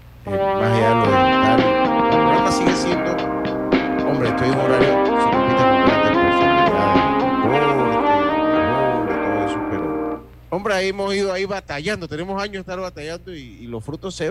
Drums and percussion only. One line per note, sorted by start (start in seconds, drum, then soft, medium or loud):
1.04 kick loud
1.04 closed hi-hat medium
1.32 closed hi-hat medium
1.58 snare medium
1.58 closed hi-hat medium
1.85 kick medium
1.85 closed hi-hat medium
1.99 kick medium
2.12 closed hi-hat medium
2.38 kick medium
2.38 closed hi-hat medium
2.66 snare medium
2.66 closed hi-hat medium
2.91 kick loud
2.91 closed hi-hat medium
3.18 closed hi-hat medium
3.45 kick medium
3.45 closed hi-hat medium
3.72 snare loud
3.72 closed hi-hat medium
3.99 kick medium
3.99 closed hi-hat medium
4.25 kick medium
4.25 closed hi-hat medium
4.51 kick medium
4.51 closed hi-hat medium
4.80 snare medium
4.80 closed hi-hat medium
5.05 closed hi-hat medium
5.33 kick loud
5.33 closed hi-hat medium
5.60 closed hi-hat medium
5.87 snare medium
5.87 closed hi-hat medium
6.13 kick medium
6.13 closed hi-hat medium
6.28 kick medium
6.40 closed hi-hat medium
6.56 snare soft
6.66 kick medium
6.66 closed hi-hat medium
6.95 snare loud
6.95 closed hi-hat medium
7.20 closed hi-hat medium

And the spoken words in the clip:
Eh, más allá de lo digital, pues el programa sigue siendo, eh, hombre, estoy en un horario, se compite con grandes personalidades del deporte, del béisbol, de todo eso, pero, hombre, ahí hemos ido ahí batallando, tenemos años de estar batallando y, los frutos se